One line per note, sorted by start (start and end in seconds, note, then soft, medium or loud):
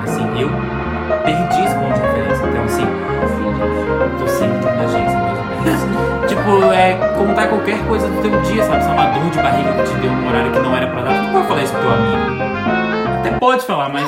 0.05 0.28 A1 loud
0.05 0.35 D#3 soft
0.05 1.63 F3 medium
0.05 0.36 F#3 soft
0.05 1.63 F#3 medium
0.05 1.63 A3 medium
0.05 0.36 A3 medium
0.05 1.63 A3 medium
0.05 1.63 D#4 medium
0.05 1.63 F4 medium
0.05 1.63 F#4 medium
0.05 1.63 D#5 medium
0.31 0.43 A#1 medium
0.46 0.67 C2 medium
0.71 0.83 C#2 medium
0.85 1.18 D#2 medium
1.10 1.23 D#5 loud
1.25 1.46 C2 medium
1.25 1.51 F5 loud
1.50 1.62 A1 medium
1.50 1.65 F#5 loud
1.63 1.86 A#1 loud
1.63 3.20 C#3 medium
1.63 2.39 C#3 medium
1.63 2.42 C#3 medium
1.63 2.42 G#3 medium
1.63 2.40 G#3 soft
1.63 2.42 A#3 medium
1.63 2.43 A#3 medium
1.63 2.42 C4 medium
1.63 2.40 C4 medium
1.63 2.42 G#4 medium
1.63 2.42 C5 medium
1.63 1.89 F5 medium
1.89 2.01 C2 medium
1.89 2.04 D#5 loud
2.04 2.25 D#2 medium
2.04 2.30 C#5 medium
2.29 2.41 C#2 medium
2.29 2.44 C5 medium
2.43 2.76 D#2 loud
2.43 2.72 F3 medium
2.43 3.21 F3 medium
2.43 3.99 G#3 medium
2.43 2.73 G#3 soft
2.43 3.99 G#3 medium
2.43 2.73 C#4 medium
2.43 3.99 D#4 medium
2.43 3.21 D#4 medium
2.43 3.21 F4 medium
2.43 2.67 G#4 medium
2.43 3.21 C#5 medium
2.68 2.83 F4 medium
2.82 3.04 F2 medium
2.82 3.06 G4 medium
3.08 3.20 C#2 medium
3.08 3.22 G#4 medium
3.21 3.43 D#2 loud
3.21 3.51 D#3 medium
3.21 4.01 D#3 medium
3.21 3.51 G#3 soft
3.21 4.00 C4 medium
3.21 3.52 C4 medium
3.21 4.00 D#4 medium
3.21 3.46 C5 medium
3.21 4.78 C5 medium
3.21 4.79 C5 medium
3.47 3.59 C#2 medium
3.61 3.83 D#2 medium
3.61 3.88 G#4 medium
3.86 4.01 C#2 medium
3.86 4.01 A#4 medium
3.99 4.34 D#2 loud
3.99 4.75 C#3 medium
3.99 4.79 C#3 medium
3.99 4.75 F3 soft
3.99 4.75 G3 soft
3.99 4.79 G3 medium
3.99 4.76 C4 medium
3.99 6.34 F4 medium
3.99 6.35 F4 medium
3.99 4.06 C5 medium
4.26 4.39 C#5 medium
4.40 4.62 G2 medium
4.40 4.64 D#5 medium
4.65 4.77 G1 medium
4.65 4.94 D#5 loud
4.79 5.01 G#1 loud
4.79 6.33 F3 medium
4.79 7.13 G#3 medium
4.79 6.35 G#3 medium
4.79 7.91 A#3 medium
4.79 6.33 A#3 soft
4.79 6.35 C4 medium
4.79 6.33 C4 medium
4.79 7.91 A#4 medium
4.94 5.05 F5 medium
5.05 5.17 C2 medium
5.05 5.26 F5 medium
5.19 5.40 A#1 medium
5.44 5.56 G#1 medium
5.58 5.92 C2 medium
5.97 6.19 C#2 medium
5.97 6.21 A#4 medium
6.23 6.35 G#1 medium
6.23 6.37 C5 medium
6.36 6.58 A#1 loud
6.36 6.98 F#3 medium
6.36 6.99 G#3 soft
6.36 7.15 G#3 medium
6.36 7.15 D4 medium
6.36 6.99 D4 medium
6.36 7.15 F#4 medium
6.36 6.63 D5 medium
6.62 6.74 G#1 medium
6.62 6.67 E5 loud
6.76 6.98 A#1 medium
6.76 6.82 F#5 loud
7.01 7.13 D2 medium
7.01 7.29 D#5 loud
7.15 7.54 D#2 medium
7.15 7.90 F3 medium
7.15 7.90 G3 soft
7.15 7.93 G3 medium
7.15 7.93 C#4 medium
7.15 7.90 C#4 medium
7.15 7.94 C#4 medium
7.15 7.92 D#4 medium
7.15 8.71 D#4 medium
7.15 7.93 G4 medium
7.28 7.42 F5 medium
7.42 7.62 C#5 medium
7.54 7.76 G2 medium
7.80 7.93 C#2 medium
7.93 8.19 D#2 loud
7.93 8.68 D#3 medium
7.93 11.05 D#3 medium
7.93 9.49 G#3 medium
7.93 8.69 G#3 soft
7.93 8.72 C4 medium
7.93 8.69 C4 medium
7.93 9.49 D#4 medium
7.93 8.72 G#4 medium
7.93 8.72 C5 medium
8.19 8.31 C#2 medium
8.33 8.66 C2 medium
8.33 8.59 C5 medium
8.59 8.73 D#5 loud
8.71 9.06 D#2 loud
8.71 9.01 F3 medium
8.71 9.02 G#3 medium
8.71 9.50 C#4 medium
8.71 9.02 C#4 medium
8.71 9.51 D#4 medium
8.71 11.06 F4 medium
8.71 9.50 F4 medium
8.71 9.51 C#5 medium
8.71 8.99 F5 loud
8.98 9.12 G5 loud
9.11 9.33 G#1 medium
9.11 9.38 G#5 loud
9.37 9.49 D#2 medium
9.37 9.65 F5 loud
9.50 9.76 F2 loud
9.50 11.07 F3 medium
9.50 10.12 G3 medium
9.50 10.13 G#3 soft
9.50 11.07 D#4 medium
9.50 10.13 D#4 medium
9.50 11.07 F4 medium
9.50 11.07 G4 medium
9.50 11.07 D#5 medium
9.65 9.78 D#5 medium
9.76 9.88 D#2 medium
9.76 9.98 C5 medium
9.90 10.24 C2 medium
10.29 10.63 D#2 loud
10.29 10.57 A#4 medium
10.56 10.70 C5 loud
10.69 10.91 F2 medium
10.69 11.06 D#5 medium
10.95 11.06 G1 medium
11.08 11.42 G#1 loud
11.08 11.69 G#2 medium
11.08 11.39 G#3 medium
11.08 11.83 A#3 medium
11.08 11.39 C4 medium
11.08 11.33 C4 medium
11.08 11.32 G4 medium
11.08 11.39 G4 medium
11.08 11.40 A#4 medium
11.34 12.09 C4 medium
11.34 11.73 D#4 medium
11.34 11.73 G#4 medium
11.47 11.81 A#1 medium
11.47 11.65 G#3 medium
11.47 11.65 C4 medium
11.47 11.66 G4 medium
11.47 11.66 A#4 medium
11.73 11.97 G#3 medium
11.73 11.97 C4 medium
11.73 12.48 D#4 medium
11.73 11.97 G4 medium
11.73 12.26 G4 medium
11.73 12.13 A#4 loud
11.73 11.97 C5 medium
11.87 12.09 C2 medium
12.12 12.25 D#2 medium
12.12 12.27 G#3 medium
12.12 12.28 C4 medium
12.12 12.28 G4 medium
12.12 12.27 G#4 medium
12.12 12.28 A#4 medium
12.27 12.48 F1 medium
12.27 12.52 G4 medium
12.39 12.59 G#3 medium
12.39 12.60 C4 medium
12.39 12.60 G4 medium
12.39 12.60 C5 medium
12.52 12.64 G1 medium
12.52 12.66 F4 medium
12.66 12.99 A1 medium
12.66 13.27 A2 medium
12.66 12.97 A3 medium
12.66 13.04 C4 medium
12.66 13.40 D#4 medium
12.66 12.97 F4 medium
12.66 12.92 F#4 medium
12.66 12.97 F#4 medium
12.66 12.97 D#5 medium
12.92 13.06 A4 medium
13.05 13.27 C2 medium
13.05 13.23 A3 medium
13.05 13.40 C4 soft
13.05 13.23 F4 medium
13.05 13.40 F4 medium
13.05 13.23 F#4 medium
13.05 13.23 F5 medium
13.30 13.40 C#2 medium
13.30 13.40 A3 medium
13.30 13.40 F4 medium
13.30 13.40 F#4 medium
13.30 13.40 F5 medium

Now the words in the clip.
Assim, eu perdi esse ponto de referência. Então, assim, Assim, agência. tô sem agência, mais ou menos. tipo, é contar qualquer coisa do teu dia, sabe? Se é uma dor de barriga que te deu num horário que não era pra dar, tu não vai falar isso pro teu amigo. Até pode falar, mas.